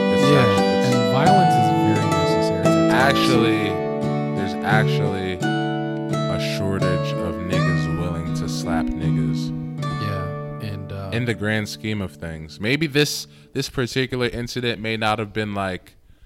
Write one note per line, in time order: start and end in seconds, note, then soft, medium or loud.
0.00 0.55 G3 medium
0.00 0.56 B3 medium
0.00 1.26 B3 medium
0.00 0.22 D4 medium
0.00 0.57 D4 medium
0.00 0.56 G4 medium
0.00 0.58 G4 medium
0.00 1.28 B4 loud
0.00 0.22 F#5 medium
0.23 0.90 D4 medium
0.23 0.57 D5 medium
0.56 1.25 G3 medium
0.56 1.26 B3 medium
0.56 1.26 D4 medium
0.56 1.33 G4 medium
0.56 1.27 G4 medium
0.56 0.89 G5 medium
0.91 1.33 D4 medium
0.91 1.24 E5 medium
1.25 1.94 A2 medium
1.25 1.92 D3 medium
1.25 2.63 E3 medium
1.25 1.95 A3 medium
1.25 1.95 D4 medium
1.25 1.96 E4 medium
1.25 2.63 A4 loud
1.25 1.95 F#5 medium
1.61 2.29 D4 medium
1.93 2.29 D3 medium
1.93 2.30 A3 medium
1.93 2.29 D4 medium
1.93 2.27 E4 medium
1.93 2.12 G4 medium
1.93 2.03 E5 medium
2.02 2.09 D5 medium
2.12 2.71 A4 medium
2.12 2.64 E5 medium
2.28 2.63 A3 soft
2.28 2.71 D4 medium
2.28 2.65 D4 soft
2.28 2.63 E4 medium
2.63 3.32 E3 medium
2.63 3.40 E3 medium
2.63 3.33 A3 medium
2.63 3.34 E4 medium
2.63 3.35 G4 loud
2.63 3.00 E5 medium
2.99 3.40 C#4 medium
2.99 5.03 D5 medium
3.32 4.00 D3 medium
3.32 4.01 A3 medium
3.32 5.41 A3 medium
3.32 4.02 D4 medium
3.32 4.03 F#4 medium
3.68 4.36 D4 medium
4.01 4.36 D3 medium
4.01 4.37 A3 medium
4.01 4.37 D4 medium
4.01 4.71 F#4 medium
4.01 5.03 F#4 medium
4.01 4.35 F#4 medium
4.37 4.70 A3 soft
4.37 5.05 D4 medium
4.37 4.71 D4 soft
4.37 4.71 F#4 medium
4.69 5.05 D3 medium
4.69 5.06 A3 medium
4.69 5.06 D4 medium
4.69 5.48 F#4 medium
4.69 5.04 F#4 medium
5.05 5.40 A3 soft
5.05 5.48 D4 medium
5.05 5.41 D4 medium
5.05 5.40 F#4 soft
5.40 6.08 D3 medium
5.40 6.09 A3 medium
5.40 6.10 D4 medium
5.40 6.11 E4 medium
5.40 6.13 F#5 medium
6.09 6.78 D3 medium
6.09 6.79 A3 medium
6.09 6.80 D4 medium
6.09 6.82 E4 medium
6.09 6.81 E5 medium
6.79 7.16 D3 medium
6.79 7.16 A3 medium
6.79 7.16 D4 medium
6.79 7.14 E4 medium
6.79 7.52 C#5 medium
7.15 7.52 A3 soft
7.15 7.52 D4 soft
7.15 7.52 E4 soft
7.51 8.24 D#3 medium
7.51 8.26 B3 medium
7.51 8.26 D#4 medium
7.51 8.27 F#4 medium
7.51 8.51 D#5 medium
8.26 8.64 D#3 soft
8.26 8.64 B3 medium
8.26 8.64 D#4 soft
8.26 8.62 F#4 soft
8.51 8.98 C#5 medium
8.64 9.02 B3 soft
8.64 9.03 D#4 soft
8.64 9.02 F#4 soft
9.01 9.77 D#3 medium
9.01 9.82 B3 soft
9.01 9.82 D#4 soft
9.01 9.82 F#4 soft
9.78 13.42 D3 medium
9.82 13.47 A3 medium
9.82 13.51 D4 medium
9.82 13.43 D5 medium
9.90 13.54 F#4 medium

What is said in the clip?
It's yeah, actu- it's and violence is very necessary. it's at times. actually there's actually a shortage of niggas willing to slap niggas. yeah, and uh, in the grand scheme of things. Maybe this this particular incident may not have been like